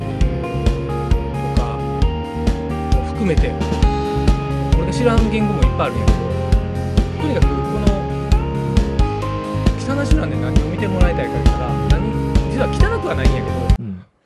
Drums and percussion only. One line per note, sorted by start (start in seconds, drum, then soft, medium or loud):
0.21 kick loud
0.21 closed hi-hat medium
0.44 open hi-hat medium
0.66 kick loud
0.66 snare loud
0.66 closed hi-hat medium
0.89 open hi-hat medium
1.11 kick loud
1.11 closed hi-hat medium
1.34 open hi-hat medium
1.57 kick loud
1.57 snare loud
1.57 closed hi-hat medium
1.79 open hi-hat medium
2.02 kick loud
2.02 closed hi-hat medium
2.24 open hi-hat medium
2.47 kick loud
2.47 snare loud
2.47 closed hi-hat medium
2.70 open hi-hat medium
2.92 kick loud
2.92 closed hi-hat medium
3.15 open hi-hat medium
3.37 kick loud
3.37 snare soft
3.60 snare medium
3.71 snare medium
3.82 kick loud
3.82 crash medium
4.05 open hi-hat medium
4.28 kick loud
4.28 snare loud
4.28 hi-hat pedal medium
4.28 ride medium
4.51 open hi-hat medium
4.72 kick loud
4.72 hi-hat pedal medium
4.72 ride medium
4.96 open hi-hat medium
5.18 kick loud
5.18 snare loud
5.18 hi-hat pedal medium
5.18 ride medium
5.40 open hi-hat medium
5.62 kick loud
5.62 hi-hat pedal medium
5.62 ride medium
5.85 open hi-hat medium
6.08 kick loud
6.08 snare loud
6.08 hi-hat pedal medium
6.08 ride medium
6.30 open hi-hat medium
6.52 kick loud
6.52 hi-hat pedal medium
6.52 ride medium
6.75 open hi-hat medium
6.97 kick loud
6.97 snare loud
6.97 hi-hat pedal medium
6.97 ride medium
7.20 open hi-hat medium
7.42 kick loud
7.42 hi-hat pedal medium
7.42 ride medium
7.64 open hi-hat medium
7.87 kick loud
7.87 snare loud
7.87 hi-hat pedal medium
7.87 ride medium
8.10 open hi-hat medium
8.32 kick loud
8.32 hi-hat pedal medium
8.32 ride medium
8.55 open hi-hat medium
8.77 kick loud
8.77 snare loud
8.77 hi-hat pedal medium
8.77 ride medium
8.99 kick medium
8.99 crash medium
9.22 hi-hat pedal medium
9.22 ride medium
9.44 open hi-hat medium
9.66 kick loud
9.66 snare loud
9.66 hi-hat pedal medium
9.66 ride medium
9.89 open hi-hat medium
10.11 kick loud
10.11 hi-hat pedal medium
10.11 ride medium
10.34 open hi-hat medium
10.56 kick loud
10.56 snare loud
10.56 hi-hat pedal medium
10.56 ride medium
10.79 open hi-hat medium
11.01 kick loud
11.01 hi-hat pedal medium
11.01 ride medium
11.23 open hi-hat medium
11.46 kick loud
11.46 snare loud
11.46 hi-hat pedal medium
11.46 ride medium
11.69 open hi-hat medium
11.90 kick loud
11.90 hi-hat pedal medium
11.90 ride medium
12.13 open hi-hat medium
12.35 kick loud
12.35 snare loud
12.35 hi-hat pedal medium
12.35 ride medium
12.58 open hi-hat medium
12.80 kick loud
12.80 hi-hat pedal medium
12.80 ride medium
13.02 open hi-hat medium
13.25 kick loud
13.25 snare loud
13.25 hi-hat pedal medium
13.25 ride medium
13.48 open hi-hat medium
13.70 kick loud
13.70 hi-hat pedal medium
13.70 ride medium